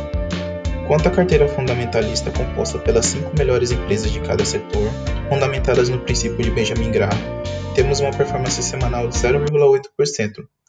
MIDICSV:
0, 0, Header, 1, 7, 480
1, 0, Start_track
1, 0, Key_signature, -2, "minor"
1, 0, Tempo, 680272
1, 1660, Time_signature, 4, 2, 24, 8
1, 6693, End_track
2, 0, Start_track
2, 0, Title_t, "Soft synth lead"
2, 0, Program_c, 0, 80
2, 0, Note_on_c, 0, 74, 104
2, 460, Note_on_c, 0, 72, 91
2, 470, Note_off_c, 0, 74, 0
2, 693, Note_off_c, 0, 72, 0
2, 698, Note_on_c, 0, 74, 103
2, 1176, Note_on_c, 0, 77, 105
2, 1187, Note_off_c, 0, 74, 0
2, 1416, Note_on_c, 0, 74, 100
2, 1427, Note_off_c, 0, 77, 0
2, 1656, Note_on_c, 0, 76, 106
2, 1666, Note_off_c, 0, 74, 0
2, 1897, Note_on_c, 0, 74, 97
2, 1908, Note_off_c, 0, 76, 0
2, 2140, Note_on_c, 0, 72, 98
2, 2150, Note_off_c, 0, 74, 0
2, 2375, Note_on_c, 0, 70, 86
2, 2386, Note_off_c, 0, 72, 0
2, 2619, Note_on_c, 0, 69, 98
2, 2630, Note_off_c, 0, 70, 0
2, 3344, Note_on_c, 0, 72, 85
2, 3355, Note_off_c, 0, 69, 0
2, 3461, Note_on_c, 0, 74, 92
2, 3472, Note_off_c, 0, 72, 0
2, 3580, Note_off_c, 0, 74, 0
2, 3583, Note_on_c, 0, 74, 106
2, 4058, Note_on_c, 0, 70, 87
2, 4069, Note_off_c, 0, 74, 0
2, 4538, Note_off_c, 0, 70, 0
2, 4542, Note_on_c, 0, 72, 98
2, 5020, Note_on_c, 0, 74, 108
2, 5031, Note_off_c, 0, 72, 0
2, 5499, Note_off_c, 0, 74, 0
2, 5505, Note_on_c, 0, 77, 103
2, 6433, Note_off_c, 0, 77, 0
2, 6693, End_track
3, 0, Start_track
3, 0, Title_t, "Synth keys"
3, 0, Program_c, 1, 88
3, 0, Control_c, 1, 64, 127
3, 0, Note_on_c, 1, 60, 67
3, 0, Note_on_c, 1, 65, 65
3, 0, Note_on_c, 1, 69, 62
3, 0, Note_on_c, 1, 74, 77
3, 330, Note_off_c, 1, 60, 0
3, 332, Note_off_c, 1, 65, 0
3, 335, Note_off_c, 1, 69, 0
3, 338, Note_off_c, 1, 74, 0
3, 689, Note_on_c, 1, 60, 63
3, 696, Note_on_c, 1, 65, 60
3, 702, Note_on_c, 1, 69, 59
3, 708, Note_on_c, 1, 74, 70
3, 1288, Note_off_c, 1, 60, 0
3, 1292, Note_off_c, 1, 65, 0
3, 1295, Note_off_c, 1, 69, 0
3, 1298, Note_off_c, 1, 74, 0
3, 1648, Note_on_c, 1, 60, 73
3, 1656, Note_on_c, 1, 65, 61
3, 1662, Note_on_c, 1, 69, 63
3, 1666, Note_on_c, 1, 73, 63
3, 1709, Note_off_c, 1, 73, 0
3, 1713, Note_on_c, 1, 74, 78
3, 2248, Note_off_c, 1, 60, 0
3, 2251, Note_off_c, 1, 65, 0
3, 2255, Note_off_c, 1, 69, 0
3, 2280, Note_off_c, 1, 74, 0
3, 2611, Note_on_c, 1, 60, 67
3, 2615, Note_on_c, 1, 65, 61
3, 2623, Note_on_c, 1, 69, 59
3, 2628, Note_on_c, 1, 72, 57
3, 2670, Note_off_c, 1, 72, 0
3, 2673, Note_on_c, 1, 74, 70
3, 3209, Note_off_c, 1, 60, 0
3, 3211, Note_off_c, 1, 65, 0
3, 3215, Note_off_c, 1, 69, 0
3, 3240, Note_off_c, 1, 74, 0
3, 3568, Note_on_c, 1, 58, 70
3, 3573, Note_on_c, 1, 65, 63
3, 3581, Note_on_c, 1, 69, 63
3, 3586, Note_on_c, 1, 72, 77
3, 3590, Control_c, 1, 64, 0
3, 3713, Control_c, 1, 64, 127
3, 4167, Note_off_c, 1, 58, 0
3, 4170, Note_off_c, 1, 65, 0
3, 4174, Note_off_c, 1, 69, 0
3, 4176, Note_off_c, 1, 72, 0
3, 4530, Note_on_c, 1, 58, 69
3, 4536, Note_on_c, 1, 65, 59
3, 4543, Note_on_c, 1, 69, 62
3, 4549, Note_on_c, 1, 72, 76
3, 5128, Note_off_c, 1, 58, 0
3, 5130, Note_off_c, 1, 65, 0
3, 5134, Note_off_c, 1, 69, 0
3, 5137, Note_off_c, 1, 72, 0
3, 5490, Note_on_c, 1, 58, 72
3, 5496, Note_on_c, 1, 65, 65
3, 5501, Note_on_c, 1, 69, 65
3, 5508, Note_on_c, 1, 72, 74
3, 6087, Note_off_c, 1, 58, 0
3, 6090, Note_off_c, 1, 65, 0
3, 6093, Note_off_c, 1, 69, 0
3, 6096, Note_off_c, 1, 72, 0
3, 6449, Note_on_c, 1, 58, 84
3, 6455, Note_on_c, 1, 65, 75
3, 6462, Note_on_c, 1, 69, 76
3, 6469, Note_on_c, 1, 74, 90
3, 6693, Note_off_c, 1, 58, 0
3, 6693, Note_off_c, 1, 65, 0
3, 6693, Note_off_c, 1, 69, 0
3, 6693, Note_off_c, 1, 74, 0
3, 6693, End_track
4, 0, Start_track
4, 0, Title_t, "Analog synth pad"
4, 0, Program_c, 2, 89
4, 3571, Note_on_c, 2, 55, 85
4, 3573, Note_on_c, 2, 72, 90
4, 3574, Note_on_c, 2, 58, 75
4, 3574, Note_on_c, 2, 65, 77
4, 3574, Note_on_c, 2, 81, 74
4, 5476, Note_off_c, 2, 72, 0
4, 5501, Note_on_c, 2, 74, 96
4, 6693, Note_off_c, 2, 55, 0
4, 6693, Note_off_c, 2, 58, 0
4, 6693, Note_off_c, 2, 65, 0
4, 6693, Note_off_c, 2, 74, 0
4, 6693, Note_off_c, 2, 81, 0
4, 6693, End_track
5, 0, Start_track
5, 0, Title_t, "Clean electric guitar"
5, 0, Program_c, 3, 27
5, 0, Note_on_c, 3, 60, 43
5, 0, Note_on_c, 3, 62, 52
5, 0, Note_on_c, 3, 69, 51
5, 213, Note_off_c, 3, 60, 0
5, 214, Note_on_c, 3, 53, 64
5, 218, Note_off_c, 3, 62, 0
5, 219, Note_off_c, 3, 69, 0
5, 221, Note_on_c, 3, 60, 61
5, 226, Note_on_c, 3, 62, 66
5, 231, Note_on_c, 3, 69, 64
5, 446, Note_off_c, 3, 69, 0
5, 453, Note_off_c, 3, 62, 0
5, 454, Note_on_c, 3, 69, 57
5, 458, Note_off_c, 3, 53, 0
5, 461, Note_off_c, 3, 60, 0
5, 462, Note_on_c, 3, 62, 52
5, 472, Note_on_c, 3, 60, 42
5, 693, Note_off_c, 3, 60, 0
5, 694, Note_off_c, 3, 62, 0
5, 694, Note_on_c, 3, 50, 77
5, 698, Note_off_c, 3, 69, 0
5, 701, Note_on_c, 3, 60, 75
5, 703, Note_on_c, 3, 62, 72
5, 706, Note_on_c, 3, 69, 78
5, 924, Note_off_c, 3, 69, 0
5, 932, Note_on_c, 3, 69, 54
5, 933, Note_off_c, 3, 62, 0
5, 937, Note_off_c, 3, 50, 0
5, 941, Note_off_c, 3, 60, 0
5, 941, Note_on_c, 3, 62, 52
5, 949, Note_on_c, 3, 60, 47
5, 1169, Note_off_c, 3, 60, 0
5, 1172, Note_on_c, 3, 53, 64
5, 1175, Note_off_c, 3, 62, 0
5, 1176, Note_off_c, 3, 69, 0
5, 1178, Note_on_c, 3, 60, 62
5, 1183, Note_on_c, 3, 62, 62
5, 1187, Note_on_c, 3, 69, 71
5, 1402, Note_off_c, 3, 69, 0
5, 1410, Note_on_c, 3, 69, 51
5, 1412, Note_off_c, 3, 62, 0
5, 1416, Note_off_c, 3, 53, 0
5, 1419, Note_off_c, 3, 60, 0
5, 1421, Note_on_c, 3, 62, 50
5, 1428, Note_on_c, 3, 60, 44
5, 1650, Note_off_c, 3, 60, 0
5, 1651, Note_on_c, 3, 50, 70
5, 1652, Note_off_c, 3, 62, 0
5, 1654, Note_on_c, 3, 53, 79
5, 1655, Note_off_c, 3, 69, 0
5, 1658, Note_on_c, 3, 60, 75
5, 1661, Note_on_c, 3, 62, 78
5, 1663, Note_on_c, 3, 69, 77
5, 1882, Note_off_c, 3, 69, 0
5, 1890, Note_on_c, 3, 69, 48
5, 1893, Note_off_c, 3, 62, 0
5, 1896, Note_off_c, 3, 50, 0
5, 1897, Note_off_c, 3, 53, 0
5, 1897, Note_off_c, 3, 60, 0
5, 1901, Note_on_c, 3, 62, 47
5, 1906, Note_on_c, 3, 60, 44
5, 2127, Note_off_c, 3, 60, 0
5, 2130, Note_on_c, 3, 53, 52
5, 2131, Note_off_c, 3, 62, 0
5, 2135, Note_off_c, 3, 69, 0
5, 2135, Note_on_c, 3, 60, 57
5, 2139, Note_on_c, 3, 62, 60
5, 2147, Note_on_c, 3, 69, 68
5, 2373, Note_off_c, 3, 62, 0
5, 2375, Note_off_c, 3, 53, 0
5, 2378, Note_off_c, 3, 60, 0
5, 2382, Note_on_c, 3, 62, 51
5, 2383, Note_off_c, 3, 69, 0
5, 2388, Note_on_c, 3, 60, 46
5, 2611, Note_off_c, 3, 60, 0
5, 2611, Note_off_c, 3, 62, 0
5, 2611, Note_on_c, 3, 50, 78
5, 2616, Note_on_c, 3, 53, 72
5, 2620, Note_on_c, 3, 60, 74
5, 2620, Note_on_c, 3, 62, 82
5, 2624, Note_on_c, 3, 69, 79
5, 2844, Note_off_c, 3, 69, 0
5, 2853, Note_on_c, 3, 69, 49
5, 2854, Note_off_c, 3, 62, 0
5, 2855, Note_off_c, 3, 50, 0
5, 2858, Note_off_c, 3, 53, 0
5, 2860, Note_off_c, 3, 60, 0
5, 2862, Note_on_c, 3, 62, 47
5, 2869, Note_on_c, 3, 60, 45
5, 3088, Note_off_c, 3, 60, 0
5, 3090, Note_on_c, 3, 53, 58
5, 3092, Note_off_c, 3, 62, 0
5, 3096, Note_off_c, 3, 69, 0
5, 3096, Note_on_c, 3, 60, 67
5, 3100, Note_on_c, 3, 62, 62
5, 3107, Note_on_c, 3, 69, 72
5, 3323, Note_off_c, 3, 69, 0
5, 3331, Note_off_c, 3, 62, 0
5, 3331, Note_on_c, 3, 69, 56
5, 3335, Note_off_c, 3, 53, 0
5, 3338, Note_off_c, 3, 60, 0
5, 3339, Note_on_c, 3, 62, 42
5, 3346, Note_on_c, 3, 60, 41
5, 3575, Note_off_c, 3, 60, 0
5, 3575, Note_off_c, 3, 69, 0
5, 3576, Note_on_c, 3, 43, 74
5, 3577, Note_off_c, 3, 62, 0
5, 3579, Note_on_c, 3, 50, 74
5, 3580, Note_on_c, 3, 53, 72
5, 3583, Note_on_c, 3, 60, 72
5, 3586, Note_on_c, 3, 62, 82
5, 3588, Note_on_c, 3, 70, 83
5, 3806, Note_off_c, 3, 70, 0
5, 3814, Note_off_c, 3, 62, 0
5, 3815, Note_on_c, 3, 70, 54
5, 3817, Note_off_c, 3, 60, 0
5, 3818, Note_off_c, 3, 43, 0
5, 3819, Note_off_c, 3, 50, 0
5, 3820, Note_off_c, 3, 53, 0
5, 3822, Note_on_c, 3, 62, 48
5, 3826, Note_on_c, 3, 60, 45
5, 3831, Note_on_c, 3, 53, 40
5, 4045, Note_off_c, 3, 53, 0
5, 4052, Note_off_c, 3, 60, 0
5, 4054, Note_on_c, 3, 53, 62
5, 4056, Note_off_c, 3, 62, 0
5, 4057, Note_off_c, 3, 70, 0
5, 4060, Note_on_c, 3, 60, 63
5, 4064, Note_on_c, 3, 62, 64
5, 4069, Note_on_c, 3, 70, 64
5, 4286, Note_off_c, 3, 70, 0
5, 4291, Note_off_c, 3, 62, 0
5, 4294, Note_on_c, 3, 70, 54
5, 4296, Note_off_c, 3, 53, 0
5, 4297, Note_off_c, 3, 60, 0
5, 4300, Note_on_c, 3, 62, 50
5, 4305, Note_on_c, 3, 60, 44
5, 4308, Note_on_c, 3, 53, 44
5, 4531, Note_off_c, 3, 53, 0
5, 4532, Note_off_c, 3, 60, 0
5, 4532, Note_on_c, 3, 43, 73
5, 4535, Note_off_c, 3, 62, 0
5, 4536, Note_off_c, 3, 70, 0
5, 4536, Note_on_c, 3, 50, 72
5, 4540, Note_on_c, 3, 53, 79
5, 4541, Note_on_c, 3, 60, 82
5, 4544, Note_on_c, 3, 62, 78
5, 4545, Note_on_c, 3, 70, 78
5, 4766, Note_off_c, 3, 70, 0
5, 4771, Note_off_c, 3, 62, 0
5, 4775, Note_off_c, 3, 43, 0
5, 4775, Note_on_c, 3, 70, 57
5, 4776, Note_off_c, 3, 60, 0
5, 4777, Note_off_c, 3, 50, 0
5, 4779, Note_off_c, 3, 53, 0
5, 4780, Note_on_c, 3, 62, 54
5, 4785, Note_on_c, 3, 60, 47
5, 4790, Note_on_c, 3, 53, 43
5, 5004, Note_off_c, 3, 53, 0
5, 5008, Note_off_c, 3, 60, 0
5, 5012, Note_on_c, 3, 53, 57
5, 5014, Note_off_c, 3, 62, 0
5, 5016, Note_on_c, 3, 60, 69
5, 5017, Note_off_c, 3, 70, 0
5, 5023, Note_on_c, 3, 62, 62
5, 5028, Note_on_c, 3, 70, 73
5, 5241, Note_off_c, 3, 70, 0
5, 5247, Note_off_c, 3, 62, 0
5, 5250, Note_on_c, 3, 70, 52
5, 5255, Note_off_c, 3, 53, 0
5, 5255, Note_off_c, 3, 60, 0
5, 5255, Note_on_c, 3, 62, 53
5, 5264, Note_on_c, 3, 60, 49
5, 5267, Note_on_c, 3, 53, 42
5, 5491, Note_off_c, 3, 53, 0
5, 5493, Note_off_c, 3, 60, 0
5, 5493, Note_off_c, 3, 62, 0
5, 5494, Note_off_c, 3, 70, 0
5, 5494, Note_on_c, 3, 43, 74
5, 5496, Note_on_c, 3, 50, 74
5, 5499, Note_on_c, 3, 53, 73
5, 5501, Note_on_c, 3, 60, 71
5, 5501, Note_on_c, 3, 62, 76
5, 5504, Note_on_c, 3, 70, 75
5, 5725, Note_off_c, 3, 70, 0
5, 5733, Note_off_c, 3, 62, 0
5, 5733, Note_on_c, 3, 70, 51
5, 5736, Note_off_c, 3, 43, 0
5, 5737, Note_off_c, 3, 50, 0
5, 5739, Note_off_c, 3, 53, 0
5, 5739, Note_off_c, 3, 60, 0
5, 5742, Note_on_c, 3, 62, 49
5, 5747, Note_on_c, 3, 60, 44
5, 5750, Note_on_c, 3, 53, 42
5, 5966, Note_off_c, 3, 53, 0
5, 5972, Note_off_c, 3, 60, 0
5, 5975, Note_off_c, 3, 70, 0
5, 5975, Note_on_c, 3, 53, 65
5, 5978, Note_off_c, 3, 62, 0
5, 5980, Note_on_c, 3, 60, 63
5, 5986, Note_on_c, 3, 62, 59
5, 5990, Note_on_c, 3, 70, 64
5, 6204, Note_off_c, 3, 70, 0
5, 6209, Note_off_c, 3, 62, 0
5, 6213, Note_on_c, 3, 70, 62
5, 6216, Note_off_c, 3, 53, 0
5, 6217, Note_off_c, 3, 60, 0
5, 6218, Note_on_c, 3, 62, 55
5, 6225, Note_on_c, 3, 60, 55
5, 6228, Note_on_c, 3, 53, 52
5, 6454, Note_off_c, 3, 53, 0
5, 6454, Note_off_c, 3, 60, 0
5, 6455, Note_off_c, 3, 70, 0
5, 6456, Note_on_c, 3, 43, 86
5, 6457, Note_off_c, 3, 62, 0
5, 6458, Note_on_c, 3, 50, 82
5, 6462, Note_on_c, 3, 53, 77
5, 6462, Note_on_c, 3, 60, 86
5, 6466, Note_on_c, 3, 62, 90
5, 6468, Note_on_c, 3, 70, 97
5, 6684, Note_off_c, 3, 70, 0
5, 6691, Note_off_c, 3, 62, 0
5, 6693, Note_off_c, 3, 43, 0
5, 6693, Note_off_c, 3, 50, 0
5, 6693, Note_off_c, 3, 53, 0
5, 6693, Note_off_c, 3, 60, 0
5, 6693, End_track
6, 0, Start_track
6, 0, Title_t, "Picked electric bass"
6, 0, Program_c, 4, 34
6, 96, Note_on_c, 4, 41, 76
6, 386, Note_off_c, 4, 41, 0
6, 459, Note_on_c, 4, 40, 92
6, 932, Note_off_c, 4, 40, 0
6, 932, Note_on_c, 4, 38, 92
6, 1127, Note_off_c, 4, 38, 0
6, 1175, Note_on_c, 4, 41, 89
6, 1369, Note_off_c, 4, 41, 0
6, 1418, Note_on_c, 4, 37, 80
6, 1611, Note_off_c, 4, 37, 0
6, 1659, Note_on_c, 4, 38, 99
6, 1947, Note_off_c, 4, 38, 0
6, 2014, Note_on_c, 4, 41, 90
6, 2304, Note_off_c, 4, 41, 0
6, 2377, Note_on_c, 4, 41, 89
6, 2570, Note_off_c, 4, 41, 0
6, 2738, Note_on_c, 4, 45, 85
6, 2834, Note_off_c, 4, 45, 0
6, 2851, Note_on_c, 4, 38, 88
6, 2951, Note_off_c, 4, 38, 0
6, 2975, Note_on_c, 4, 40, 90
6, 3073, Note_off_c, 4, 40, 0
6, 3094, Note_on_c, 4, 38, 82
6, 3192, Note_off_c, 4, 38, 0
6, 3341, Note_on_c, 4, 36, 81
6, 3437, Note_off_c, 4, 36, 0
6, 3456, Note_on_c, 4, 36, 79
6, 3553, Note_off_c, 4, 36, 0
6, 3578, Note_on_c, 4, 31, 98
6, 3866, Note_off_c, 4, 31, 0
6, 3932, Note_on_c, 4, 34, 82
6, 4223, Note_off_c, 4, 34, 0
6, 4295, Note_on_c, 4, 33, 96
6, 4681, Note_off_c, 4, 33, 0
6, 4772, Note_on_c, 4, 31, 86
6, 5014, Note_off_c, 4, 31, 0
6, 5014, Note_on_c, 4, 34, 91
6, 5208, Note_off_c, 4, 34, 0
6, 5256, Note_on_c, 4, 30, 84
6, 5449, Note_off_c, 4, 30, 0
6, 5496, Note_on_c, 4, 31, 99
6, 5785, Note_off_c, 4, 31, 0
6, 5852, Note_on_c, 4, 34, 81
6, 6142, Note_off_c, 4, 34, 0
6, 6214, Note_on_c, 4, 34, 93
6, 6407, Note_off_c, 4, 34, 0
6, 6456, Note_on_c, 4, 38, 93
6, 6693, Note_off_c, 4, 38, 0
6, 6693, End_track
7, 0, Start_track
7, 0, Title_t, "Drums"
7, 96, Note_on_c, 9, 36, 78
7, 166, Note_off_c, 9, 36, 0
7, 216, Note_on_c, 9, 42, 85
7, 229, Note_on_c, 9, 38, 100
7, 286, Note_off_c, 9, 42, 0
7, 300, Note_off_c, 9, 38, 0
7, 459, Note_on_c, 9, 36, 89
7, 459, Note_on_c, 9, 42, 79
7, 529, Note_off_c, 9, 36, 0
7, 529, Note_off_c, 9, 42, 0
7, 696, Note_on_c, 9, 42, 89
7, 701, Note_on_c, 9, 36, 81
7, 767, Note_off_c, 9, 42, 0
7, 772, Note_off_c, 9, 36, 0
7, 928, Note_on_c, 9, 42, 82
7, 933, Note_on_c, 9, 36, 82
7, 999, Note_off_c, 9, 42, 0
7, 1004, Note_off_c, 9, 36, 0
7, 1182, Note_on_c, 9, 42, 94
7, 1184, Note_on_c, 9, 38, 100
7, 1252, Note_off_c, 9, 42, 0
7, 1255, Note_off_c, 9, 38, 0
7, 1425, Note_on_c, 9, 46, 54
7, 1495, Note_off_c, 9, 46, 0
7, 1660, Note_on_c, 9, 36, 101
7, 1661, Note_on_c, 9, 42, 90
7, 1730, Note_off_c, 9, 36, 0
7, 1732, Note_off_c, 9, 42, 0
7, 1900, Note_on_c, 9, 42, 59
7, 1970, Note_off_c, 9, 42, 0
7, 2015, Note_on_c, 9, 36, 83
7, 2028, Note_on_c, 9, 38, 31
7, 2086, Note_off_c, 9, 36, 0
7, 2099, Note_off_c, 9, 38, 0
7, 2134, Note_on_c, 9, 42, 85
7, 2148, Note_on_c, 9, 38, 104
7, 2205, Note_off_c, 9, 42, 0
7, 2218, Note_off_c, 9, 38, 0
7, 2377, Note_on_c, 9, 36, 89
7, 2377, Note_on_c, 9, 42, 81
7, 2447, Note_off_c, 9, 42, 0
7, 2448, Note_off_c, 9, 36, 0
7, 2614, Note_on_c, 9, 42, 84
7, 2620, Note_on_c, 9, 36, 79
7, 2684, Note_off_c, 9, 42, 0
7, 2690, Note_off_c, 9, 36, 0
7, 2848, Note_on_c, 9, 42, 81
7, 2852, Note_on_c, 9, 36, 77
7, 2918, Note_off_c, 9, 42, 0
7, 2923, Note_off_c, 9, 36, 0
7, 3097, Note_on_c, 9, 42, 91
7, 3099, Note_on_c, 9, 38, 96
7, 3167, Note_off_c, 9, 42, 0
7, 3169, Note_off_c, 9, 38, 0
7, 3339, Note_on_c, 9, 46, 56
7, 3342, Note_on_c, 9, 36, 84
7, 3410, Note_off_c, 9, 46, 0
7, 3413, Note_off_c, 9, 36, 0
7, 3575, Note_on_c, 9, 42, 91
7, 3578, Note_on_c, 9, 36, 100
7, 3646, Note_off_c, 9, 42, 0
7, 3649, Note_off_c, 9, 36, 0
7, 3815, Note_on_c, 9, 42, 57
7, 3886, Note_off_c, 9, 42, 0
7, 3934, Note_on_c, 9, 36, 83
7, 4005, Note_off_c, 9, 36, 0
7, 4053, Note_on_c, 9, 42, 80
7, 4066, Note_on_c, 9, 38, 103
7, 4123, Note_off_c, 9, 42, 0
7, 4137, Note_off_c, 9, 38, 0
7, 4297, Note_on_c, 9, 42, 73
7, 4298, Note_on_c, 9, 36, 93
7, 4367, Note_off_c, 9, 42, 0
7, 4368, Note_off_c, 9, 36, 0
7, 4537, Note_on_c, 9, 42, 80
7, 4541, Note_on_c, 9, 36, 84
7, 4608, Note_off_c, 9, 42, 0
7, 4611, Note_off_c, 9, 36, 0
7, 4769, Note_on_c, 9, 42, 83
7, 4773, Note_on_c, 9, 36, 77
7, 4839, Note_off_c, 9, 42, 0
7, 4843, Note_off_c, 9, 36, 0
7, 5019, Note_on_c, 9, 42, 92
7, 5022, Note_on_c, 9, 38, 99
7, 5090, Note_off_c, 9, 42, 0
7, 5092, Note_off_c, 9, 38, 0
7, 5260, Note_on_c, 9, 46, 54
7, 5331, Note_off_c, 9, 46, 0
7, 5495, Note_on_c, 9, 42, 99
7, 5497, Note_on_c, 9, 36, 101
7, 5566, Note_off_c, 9, 42, 0
7, 5568, Note_off_c, 9, 36, 0
7, 5733, Note_on_c, 9, 42, 59
7, 5803, Note_off_c, 9, 42, 0
7, 5970, Note_on_c, 9, 42, 88
7, 5983, Note_on_c, 9, 38, 103
7, 6040, Note_off_c, 9, 42, 0
7, 6054, Note_off_c, 9, 38, 0
7, 6214, Note_on_c, 9, 42, 74
7, 6216, Note_on_c, 9, 36, 92
7, 6285, Note_off_c, 9, 42, 0
7, 6286, Note_off_c, 9, 36, 0
7, 6451, Note_on_c, 9, 42, 85
7, 6458, Note_on_c, 9, 36, 89
7, 6522, Note_off_c, 9, 42, 0
7, 6528, Note_off_c, 9, 36, 0
7, 6693, End_track
0, 0, End_of_file